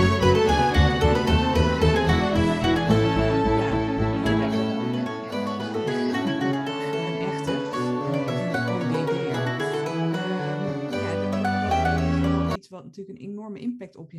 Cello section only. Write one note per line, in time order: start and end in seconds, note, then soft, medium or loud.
0.23 0.31 F#2 medium
0.50 0.58 D2 medium
0.76 0.84 D2 medium
1.02 1.10 D2 medium
1.28 1.36 D#2 medium
1.55 1.63 D#2 medium
1.82 1.90 D#2 medium
2.08 2.16 E2 medium
2.35 2.43 E2 medium
2.63 2.71 E2 medium
2.89 2.97 A2 medium
3.16 3.24 A2 medium
3.44 3.52 A2 medium
3.71 3.79 A2 medium
3.98 4.06 A2 medium
4.25 4.33 A2 medium
4.51 4.77 A2 soft
4.78 5.05 B2 soft
5.05 5.13 A2 soft
5.33 5.59 G#2 soft
5.60 5.86 A2 soft
5.87 6.13 B2 soft
6.14 6.40 A2 soft
6.40 6.48 C#3 soft
6.67 6.93 D3 soft
6.94 7.02 E3 soft
7.20 7.28 D3 soft
7.46 7.54 C#3 soft
7.74 8.00 B2 medium
8.01 8.27 C#3 soft
8.27 8.35 B2 soft
8.54 8.80 A#2 soft
8.80 8.88 B2 soft
9.06 9.32 C#3 soft
9.33 9.59 B2 medium
9.60 9.86 D3 medium
9.86 10.12 E3 medium
10.14 10.39 F#3 soft
10.39 10.47 D3 medium
10.67 10.75 C#3 medium
10.93 11.68 G2 medium
11.72 12.51 E2 soft
12.52 12.55 F#2 medium